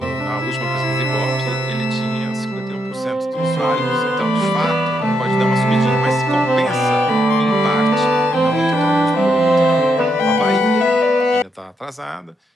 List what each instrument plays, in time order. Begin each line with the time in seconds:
0.00 cello C3, viola C4, violin E5 E6
0.20 viola D4
0.41 viola E4
0.62 viola F4
0.83 viola E4
1.05 viola D4
1.26 viola C4
1.47 viola B3
1.67 viola A3
2.51 viola G3
2.94 viola C4
3.35 cello E3, viola C4, violin C5 C6
3.56 cello D3, viola C4
3.77 cello C3, viola B3
3.98 cello D3
4.19 cello E3, viola A3, violin D5 B5
4.41 viola G3
4.61 viola B3
5.02 cello C3, viola A3, violin E5 A5
5.24 viola G3
5.65 viola A3
5.85 viola B3, violin E5
6.06 viola C4
6.27 viola D4
6.48 viola C4
6.67 cello B2, viola B3, violin D5 G5
7.09 cello D3, viola A3, violin B5
7.30 violin C6
7.50 viola G3, violin B5
7.72 viola A3
7.92 viola B3, violin A5
8.33 cello E3, viola C4, violin C5 G5
8.54 viola E4
8.74 viola D4, violin B4
9.16 cello G3, viola C4, violin C5 E5
9.36 cello F3
9.57 cello E3
9.77 cello D3
9.99 viola B3, violin B4 D5
10.20 viola A3, violin G5
10.40 viola G3, violin F#5
10.61 viola A3
10.81 viola B3, violin E5
11.02 violin D5
11.23 violin F#5